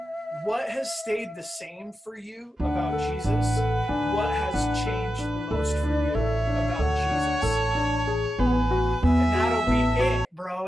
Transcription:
0.00 1.90 E5 medium
2.60 3.14 D2 medium
2.60 2.79 D4 medium
2.60 6.16 B4 medium
2.60 3.21 F#5 medium
2.93 3.11 A4 medium
3.24 3.79 A1 medium
3.24 3.44 D4 medium
3.24 3.90 F#5 medium
3.57 3.76 A4 medium
3.89 4.44 D2 medium
3.89 4.08 D4 medium
3.89 4.55 G#5 loud
4.22 4.41 A4 medium
4.54 5.36 A1 medium
4.54 4.73 D4 medium
4.54 5.19 F#5 medium
4.86 5.05 A4 medium
5.19 5.37 D4 medium
5.51 6.05 D2 medium
5.51 5.70 A4 medium
5.51 6.16 D5 medium
5.84 6.02 D4 medium
6.14 6.69 A1 medium
6.14 6.34 A4 medium
6.14 8.41 C#5 loud
6.14 6.79 E5 medium
6.47 6.66 D4 medium
6.79 7.33 D2 medium
6.79 6.98 A4 medium
6.79 7.44 F#5 medium
7.11 7.30 D4 medium
7.42 8.24 A1 medium
7.42 7.61 A4 medium
7.42 8.14 A5 loud
7.75 7.94 D4 medium
8.07 8.26 G#4 medium
8.39 8.93 A1 medium
8.39 8.58 B3 medium
8.39 9.04 B4 medium
8.39 8.48 G#5 medium
8.47 8.54 F#5 medium
8.53 9.02 G#5 loud
8.71 8.89 F#4 medium
9.03 9.57 E2 medium
9.03 9.22 B3 medium
9.03 10.01 E5 loud
9.03 9.63 G#5 medium
9.35 9.54 F#4 medium
9.67 10.21 A1 medium
9.67 9.86 B3 medium
9.67 10.25 A5 loud
9.99 10.18 F#4 medium
9.99 10.25 C#5 loud

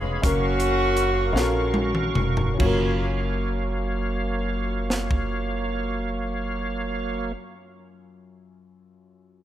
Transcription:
0.00 0.21 F1 medium
0.00 0.26 C#3 medium
0.00 0.20 G#3 medium
0.00 0.20 B3 medium
0.00 0.22 C#4 medium
0.00 0.26 F4 medium
0.00 0.21 G#4 medium
0.00 0.25 G#4 medium
0.00 0.25 B4 medium
0.00 0.21 C#5 medium
0.00 0.26 C#5 medium
0.00 2.56 F5 soft
0.00 0.21 B5 medium
0.22 1.30 F#1 medium
0.22 1.70 A#3 medium
0.22 1.10 C#4 medium
0.22 1.70 C#4 medium
0.22 1.11 F#4 medium
0.22 2.58 F#4 medium
0.22 1.70 F#4 medium
0.22 2.58 A#4 medium
0.22 1.12 A#4 medium
0.22 1.11 F5 medium
0.22 2.58 C#6 medium
0.22 kick medium
0.22 closed hi-hat medium
0.60 closed hi-hat soft
0.97 closed hi-hat soft
1.32 2.11 A#1 medium
1.32 2.33 C#4 medium
1.32 2.34 F#4 medium
1.32 1.43 A4 medium
1.32 2.33 F5 medium
1.32 snare medium
1.41 2.37 A#4 medium
1.74 high tom medium
1.95 mid tom medium
2.15 2.56 F1 medium
2.15 mid tom medium
2.37 floor tom medium
2.54 7.25 C#4 medium
2.58 7.31 F#1 medium
2.58 7.32 F#2 medium
2.58 7.32 F#3 soft
2.58 7.32 A#3 medium
2.58 7.30 F4 medium
2.58 7.33 F#4 medium
2.58 7.32 C#5 medium
2.58 7.32 F5 soft
2.58 kick medium
2.58 crash medium
2.65 7.37 A#4 medium
4.90 snare soft
5.11 kick medium

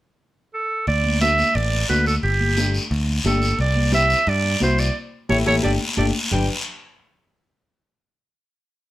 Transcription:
0.54 0.85 A4 medium
0.87 1.42 D2 medium
0.87 1.19 D5 loud
0.87 high conga soft
0.87 long guiro medium
1.04 high conga medium
1.21 1.45 A3 medium
1.21 1.45 D4 medium
1.21 1.45 F#4 medium
1.21 1.57 E5 loud
1.21 high conga medium
1.21 short guiro medium
1.38 high conga medium
1.38 short guiro medium
1.55 1.83 A1 medium
1.55 1.89 D5 loud
1.55 long guiro medium
1.73 high conga soft
1.88 2.17 D2 medium
1.88 2.13 A3 medium
1.88 2.13 D4 medium
1.88 2.13 F#4 medium
1.88 2.05 B4 medium
1.88 high conga medium
1.88 short guiro medium
2.06 2.14 A4 medium
2.06 short guiro medium
2.23 2.78 G1 medium
2.23 2.87 G4 medium
2.23 high conga soft
2.23 long guiro medium
2.41 high conga medium
2.57 2.81 A3 medium
2.57 2.81 D4 medium
2.57 2.81 G4 medium
2.57 high conga medium
2.57 short guiro medium
2.74 short guiro medium
2.91 3.18 D2 medium
2.91 long guiro medium
3.09 high conga soft
3.24 3.52 G1 medium
3.24 3.49 A3 medium
3.24 3.49 D4 medium
3.24 3.49 G4 medium
3.24 3.58 A4 medium
3.24 high conga medium
3.24 short guiro medium
3.42 short guiro medium
3.59 4.13 C2 medium
3.59 3.92 D5 loud
3.59 high conga soft
3.59 long guiro medium
3.76 high conga medium
3.92 4.17 C4 medium
3.92 4.17 E4 medium
3.92 4.17 G4 medium
3.92 4.30 E5 loud
3.92 high conga loud
3.92 short guiro medium
4.10 short guiro medium
4.27 4.55 G2 medium
4.27 4.62 D5 loud
4.27 long guiro medium
4.44 high conga soft
4.60 4.89 C2 medium
4.60 4.85 C4 medium
4.60 4.86 E4 medium
4.60 4.86 F#4 medium
4.60 4.81 C5 medium
4.60 high conga medium
4.60 short guiro medium
4.78 4.96 D5 medium
4.78 short guiro medium
5.29 5.43 A1 medium
5.29 5.40 E4 medium
5.29 5.40 G4 medium
5.29 5.41 A4 medium
5.29 5.38 C#5 medium
5.29 high conga loud
5.29 long guiro medium
5.46 5.59 A1 medium
5.46 5.57 E4 medium
5.46 5.57 G4 loud
5.46 5.57 A4 loud
5.46 5.55 C#5 medium
5.46 high conga loud
5.46 long guiro loud
5.63 5.77 G1 medium
5.63 5.74 A3 medium
5.63 5.74 D4 loud
5.63 5.74 G4 loud
5.63 5.72 D5 medium
5.63 high conga medium
5.63 long guiro medium
5.97 6.10 G1 loud
5.97 6.08 A3 medium
5.97 6.08 D4 loud
5.97 6.08 G4 medium
5.97 6.06 D5 medium
5.97 high conga loud
5.97 long guiro medium
6.31 6.48 G1 medium
6.31 6.48 D4 medium
6.31 6.48 G4 medium
6.31 6.48 B4 medium
6.31 6.48 G5 medium
6.31 low conga loud
6.31 long guiro medium

